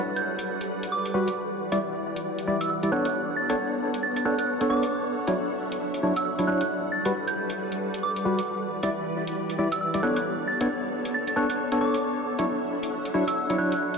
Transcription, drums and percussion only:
0.16 closed hi-hat soft
0.39 closed hi-hat medium
0.61 closed hi-hat soft
0.83 closed hi-hat medium
1.05 closed hi-hat soft
1.28 closed hi-hat medium
1.72 closed hi-hat medium
2.16 closed hi-hat medium
2.39 closed hi-hat soft
2.61 closed hi-hat medium
2.83 closed hi-hat soft
3.05 closed hi-hat medium
3.50 closed hi-hat medium
3.94 closed hi-hat medium
4.16 closed hi-hat soft
4.39 closed hi-hat medium
4.61 closed hi-hat soft
4.83 closed hi-hat medium
5.27 closed hi-hat medium
5.72 closed hi-hat medium
5.94 closed hi-hat soft
6.16 closed hi-hat medium
6.39 closed hi-hat soft
6.61 closed hi-hat medium
7.05 closed hi-hat medium
7.28 closed hi-hat soft
7.50 closed hi-hat medium
7.72 closed hi-hat soft
7.94 closed hi-hat medium
8.16 closed hi-hat soft
8.39 closed hi-hat medium
8.83 closed hi-hat medium
9.27 closed hi-hat medium
9.50 closed hi-hat soft
9.72 closed hi-hat medium
9.94 closed hi-hat soft
10.16 closed hi-hat medium
10.61 closed hi-hat medium
11.05 closed hi-hat medium
11.27 closed hi-hat soft
11.50 closed hi-hat medium
11.72 closed hi-hat medium
11.94 closed hi-hat medium
12.39 closed hi-hat medium
12.83 closed hi-hat medium
13.05 closed hi-hat medium
13.28 closed hi-hat medium
13.50 closed hi-hat soft
13.72 closed hi-hat medium
13.94 closed hi-hat soft

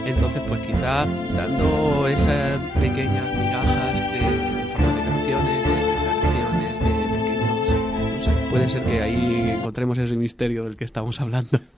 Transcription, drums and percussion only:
0.16 taiko medium
0.74 taiko medium
1.61 taiko medium
2.18 taiko medium
2.76 taiko medium
3.63 taiko medium
4.21 taiko medium
4.78 taiko medium
5.65 taiko medium
6.23 taiko medium
6.52 taiko mid soft
6.81 taiko medium
7.68 taiko medium
8.27 taiko medium
8.55 taiko mid medium
8.85 taiko medium

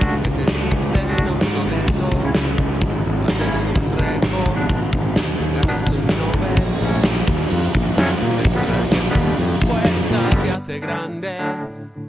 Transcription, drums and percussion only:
0.01 kick loud
0.01 open hi-hat medium
0.25 kick medium
0.48 snare loud
0.48 open hi-hat soft
0.71 kick medium
0.95 kick loud
0.95 open hi-hat soft
1.18 kick medium
1.41 snare loud
1.41 open hi-hat soft
1.52 snare soft
1.87 kick loud
1.87 open hi-hat medium
2.12 kick medium
2.34 snare loud
2.34 open hi-hat medium
2.47 snare soft
2.58 kick medium
2.81 kick loud
2.81 open hi-hat medium
3.28 snare loud
3.28 open hi-hat soft
3.40 snare soft
3.75 kick loud
3.75 open hi-hat soft
3.99 kick medium
4.22 snare loud
4.22 open hi-hat soft
4.34 snare soft
4.46 kick medium
4.69 kick loud
4.69 open hi-hat medium
4.93 kick medium
5.16 snare loud
5.16 open hi-hat medium
5.62 kick loud
5.62 open hi-hat medium
5.87 kick medium
6.09 snare loud
6.09 open hi-hat medium
6.21 snare soft
6.34 kick medium
6.57 kick loud
6.57 crash loud
6.80 open hi-hat medium
7.04 snare loud
7.04 open hi-hat medium
7.27 kick medium
7.27 open hi-hat medium
7.50 open hi-hat medium
7.75 kick medium
7.75 open hi-hat medium
7.98 snare loud
7.98 open hi-hat medium
8.22 open hi-hat medium
8.44 kick loud
8.44 open hi-hat medium
8.69 open hi-hat medium
8.92 snare loud
8.92 open hi-hat medium
9.15 kick medium
9.15 open hi-hat medium
9.38 open hi-hat medium
9.61 kick medium
9.61 open hi-hat medium
9.85 snare loud
9.85 open hi-hat medium
10.08 open hi-hat medium
10.31 kick loud
10.31 crash loud

